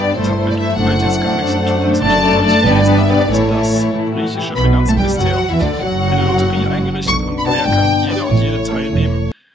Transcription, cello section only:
0, 0, Header, 1, 2, 480
1, 0, Start_track
1, 0, Key_signature, 2, "major"
1, 0, Tempo, 417827
1, 898, Time_signature, 6, 3, 24, 8
1, 10703, End_track
2, 0, Start_track
2, 0, Title_t, "Cello section"
2, 0, Program_c, 0, 48
2, 179, Note_on_c, 0, 43, 46
2, 811, Note_off_c, 0, 43, 0
2, 904, Note_on_c, 0, 42, 50
2, 1532, Note_off_c, 0, 42, 0
2, 1611, Note_on_c, 0, 42, 52
2, 2240, Note_off_c, 0, 42, 0
2, 2323, Note_on_c, 0, 42, 64
2, 2953, Note_off_c, 0, 42, 0
2, 3033, Note_on_c, 0, 43, 64
2, 3683, Note_off_c, 0, 43, 0
2, 3777, Note_on_c, 0, 45, 52
2, 4424, Note_off_c, 0, 45, 0
2, 4511, Note_on_c, 0, 45, 44
2, 5158, Note_off_c, 0, 45, 0
2, 5236, Note_on_c, 0, 47, 62
2, 5579, Note_off_c, 0, 47, 0
2, 5609, Note_on_c, 0, 45, 37
2, 5657, Note_off_c, 0, 45, 0
2, 5727, Note_on_c, 0, 43, 47
2, 5819, Note_off_c, 0, 43, 0
2, 5962, Note_on_c, 0, 42, 43
2, 6054, Note_off_c, 0, 42, 0
2, 6315, Note_on_c, 0, 40, 51
2, 6438, Note_on_c, 0, 38, 42
2, 6439, Note_off_c, 0, 40, 0
2, 6530, Note_off_c, 0, 38, 0
2, 6677, Note_on_c, 0, 42, 53
2, 7849, Note_off_c, 0, 42, 0
2, 8107, Note_on_c, 0, 47, 67
2, 8671, Note_off_c, 0, 47, 0
2, 8818, Note_on_c, 0, 43, 61
2, 9385, Note_off_c, 0, 43, 0
2, 9524, Note_on_c, 0, 45, 56
2, 10101, Note_off_c, 0, 45, 0
2, 10235, Note_on_c, 0, 40, 45
2, 10703, Note_off_c, 0, 40, 0
2, 10703, End_track
0, 0, End_of_file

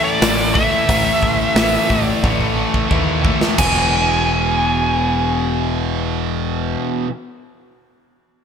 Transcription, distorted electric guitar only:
0, 0, Header, 1, 2, 480
1, 0, Start_track
1, 0, Key_signature, 4, "major"
1, 0, Tempo, 672646
1, 634, Time_signature, 4, 2, 24, 8
1, 6026, End_track
2, 0, Start_track
2, 0, Title_t, "Distorted electric guitar"
2, 0, Program_c, 0, 30
2, 0, Note_on_c, 0, 45, 94
2, 0, Note_on_c, 0, 52, 106
2, 0, Note_on_c, 0, 57, 114
2, 132, Note_off_c, 0, 45, 0
2, 140, Note_on_c, 0, 45, 78
2, 143, Note_off_c, 0, 57, 0
2, 149, Note_off_c, 0, 52, 0
2, 151, Note_on_c, 0, 52, 88
2, 152, Note_on_c, 0, 57, 92
2, 373, Note_off_c, 0, 45, 0
2, 381, Note_off_c, 0, 57, 0
2, 382, Note_on_c, 0, 45, 83
2, 386, Note_off_c, 0, 52, 0
2, 389, Note_on_c, 0, 52, 90
2, 390, Note_on_c, 0, 57, 94
2, 603, Note_off_c, 0, 45, 0
2, 608, Note_off_c, 0, 52, 0
2, 610, Note_off_c, 0, 57, 0
2, 612, Note_on_c, 0, 45, 97
2, 616, Note_on_c, 0, 52, 102
2, 619, Note_on_c, 0, 57, 118
2, 1093, Note_off_c, 0, 45, 0
2, 1098, Note_off_c, 0, 52, 0
2, 1102, Note_on_c, 0, 45, 94
2, 1106, Note_off_c, 0, 57, 0
2, 1107, Note_on_c, 0, 52, 98
2, 1115, Note_on_c, 0, 57, 114
2, 1337, Note_off_c, 0, 45, 0
2, 1345, Note_off_c, 0, 52, 0
2, 1346, Note_off_c, 0, 57, 0
2, 1346, Note_on_c, 0, 45, 75
2, 1354, Note_on_c, 0, 52, 87
2, 1354, Note_on_c, 0, 57, 89
2, 1574, Note_off_c, 0, 45, 0
2, 1581, Note_off_c, 0, 52, 0
2, 1582, Note_off_c, 0, 57, 0
2, 1582, Note_on_c, 0, 45, 96
2, 1589, Note_on_c, 0, 52, 101
2, 1591, Note_on_c, 0, 57, 110
2, 2042, Note_off_c, 0, 45, 0
2, 2048, Note_off_c, 0, 52, 0
2, 2050, Note_on_c, 0, 45, 83
2, 2053, Note_off_c, 0, 57, 0
2, 2057, Note_on_c, 0, 52, 86
2, 2062, Note_on_c, 0, 57, 92
2, 2291, Note_off_c, 0, 45, 0
2, 2299, Note_off_c, 0, 52, 0
2, 2300, Note_on_c, 0, 45, 78
2, 2301, Note_off_c, 0, 57, 0
2, 2307, Note_on_c, 0, 52, 91
2, 2309, Note_on_c, 0, 57, 91
2, 2534, Note_off_c, 0, 45, 0
2, 2537, Note_off_c, 0, 52, 0
2, 2538, Note_off_c, 0, 57, 0
2, 2541, Note_on_c, 0, 40, 82
2, 2554, Note_on_c, 0, 47, 102
2, 2569, Note_on_c, 0, 52, 99
2, 5038, Note_off_c, 0, 40, 0
2, 5051, Note_off_c, 0, 47, 0
2, 5067, Note_off_c, 0, 52, 0
2, 6026, End_track
0, 0, End_of_file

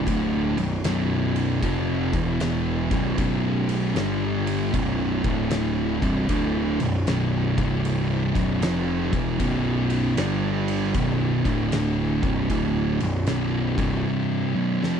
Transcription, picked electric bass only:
0, 0, Header, 1, 2, 480
1, 0, Start_track
1, 0, Tempo, 776197
1, 41, Time_signature, 4, 2, 24, 8
1, 9275, End_track
2, 0, Start_track
2, 0, Title_t, "Picked electric bass"
2, 0, Program_c, 0, 34
2, 45, Note_on_c, 0, 26, 100
2, 336, Note_off_c, 0, 26, 0
2, 356, Note_on_c, 0, 23, 81
2, 511, Note_off_c, 0, 23, 0
2, 520, Note_on_c, 0, 23, 78
2, 979, Note_off_c, 0, 23, 0
2, 1007, Note_on_c, 0, 29, 96
2, 1299, Note_off_c, 0, 29, 0
2, 1320, Note_on_c, 0, 28, 104
2, 1777, Note_off_c, 0, 28, 0
2, 1803, Note_on_c, 0, 23, 101
2, 1957, Note_off_c, 0, 23, 0
2, 1967, Note_on_c, 0, 23, 91
2, 2424, Note_off_c, 0, 23, 0
2, 2444, Note_on_c, 0, 31, 79
2, 2903, Note_off_c, 0, 31, 0
2, 2933, Note_on_c, 0, 23, 94
2, 3224, Note_off_c, 0, 23, 0
2, 3246, Note_on_c, 0, 26, 112
2, 3701, Note_off_c, 0, 26, 0
2, 3728, Note_on_c, 0, 24, 101
2, 3881, Note_off_c, 0, 24, 0
2, 3890, Note_on_c, 0, 26, 85
2, 4183, Note_off_c, 0, 26, 0
2, 4211, Note_on_c, 0, 23, 74
2, 4363, Note_off_c, 0, 23, 0
2, 4372, Note_on_c, 0, 23, 85
2, 4664, Note_off_c, 0, 23, 0
2, 4686, Note_on_c, 0, 24, 113
2, 5141, Note_off_c, 0, 24, 0
2, 5167, Note_on_c, 0, 23, 97
2, 5321, Note_off_c, 0, 23, 0
2, 5341, Note_on_c, 0, 29, 98
2, 5629, Note_off_c, 0, 29, 0
2, 5644, Note_on_c, 0, 28, 101
2, 5799, Note_off_c, 0, 28, 0
2, 5813, Note_on_c, 0, 23, 96
2, 6267, Note_off_c, 0, 23, 0
2, 6299, Note_on_c, 0, 31, 76
2, 6750, Note_off_c, 0, 31, 0
2, 6770, Note_on_c, 0, 23, 98
2, 7062, Note_off_c, 0, 23, 0
2, 7084, Note_on_c, 0, 26, 106
2, 7538, Note_off_c, 0, 26, 0
2, 7564, Note_on_c, 0, 24, 92
2, 7717, Note_off_c, 0, 24, 0
2, 7729, Note_on_c, 0, 26, 101
2, 8019, Note_off_c, 0, 26, 0
2, 8046, Note_on_c, 0, 23, 75
2, 8197, Note_off_c, 0, 23, 0
2, 8215, Note_on_c, 0, 23, 75
2, 8502, Note_off_c, 0, 23, 0
2, 8519, Note_on_c, 0, 24, 100
2, 8673, Note_off_c, 0, 24, 0
2, 9275, End_track
0, 0, End_of_file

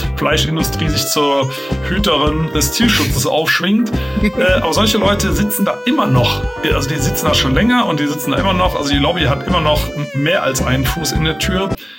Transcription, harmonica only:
0, 0, Header, 1, 2, 480
1, 0, Start_track
1, 0, Tempo, 555556
1, 28, Time_signature, 4, 2, 24, 8
1, 10151, End_track
2, 0, Start_track
2, 0, Title_t, "Harmonica"
2, 0, Program_c, 0, 22
2, 510, Note_on_c, 0, 67, 87
2, 751, Note_on_c, 0, 76, 101
2, 764, Note_off_c, 0, 67, 0
2, 983, Note_off_c, 0, 76, 0
2, 988, Note_on_c, 0, 76, 104
2, 1212, Note_off_c, 0, 76, 0
2, 1225, Note_on_c, 0, 72, 96
2, 1674, Note_off_c, 0, 72, 0
2, 1709, Note_on_c, 0, 72, 83
2, 1952, Note_on_c, 0, 70, 96
2, 1965, Note_off_c, 0, 72, 0
2, 2431, Note_off_c, 0, 70, 0
2, 3394, Note_on_c, 0, 72, 82
2, 3873, Note_on_c, 0, 74, 92
2, 3886, Note_off_c, 0, 72, 0
2, 4121, Note_on_c, 0, 73, 91
2, 4134, Note_off_c, 0, 74, 0
2, 4596, Note_on_c, 0, 71, 102
2, 4609, Note_off_c, 0, 73, 0
2, 7228, Note_on_c, 0, 74, 88
2, 7240, Note_off_c, 0, 71, 0
2, 7458, Note_off_c, 0, 74, 0
2, 7463, Note_on_c, 0, 74, 90
2, 7706, Note_on_c, 0, 78, 110
2, 7719, Note_off_c, 0, 74, 0
2, 7936, Note_on_c, 0, 77, 94
2, 7949, Note_off_c, 0, 78, 0
2, 8183, Note_off_c, 0, 77, 0
2, 8187, Note_on_c, 0, 77, 97
2, 8411, Note_off_c, 0, 77, 0
2, 8430, Note_on_c, 0, 74, 94
2, 8775, Note_off_c, 0, 74, 0
2, 8775, Note_on_c, 0, 72, 94
2, 8909, Note_off_c, 0, 72, 0
2, 8909, Note_on_c, 0, 72, 95
2, 9137, Note_off_c, 0, 72, 0
2, 9142, Note_on_c, 0, 74, 94
2, 9368, Note_off_c, 0, 74, 0
2, 9380, Note_on_c, 0, 79, 98
2, 9865, Note_on_c, 0, 76, 100
2, 9878, Note_off_c, 0, 79, 0
2, 10096, Note_off_c, 0, 76, 0
2, 10101, Note_on_c, 0, 76, 99
2, 10151, Note_off_c, 0, 76, 0
2, 10151, End_track
0, 0, End_of_file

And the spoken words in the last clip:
Fleischindustrie sich zur Hüterin des Tierschutzes aufschwingt. äh, aber solche Leute sitzen da immer noch. Also die sitzen da schon länger und die sitzen da immer noch. Also die Lobby hat immer noch mehr als einen Fuß in der Tür.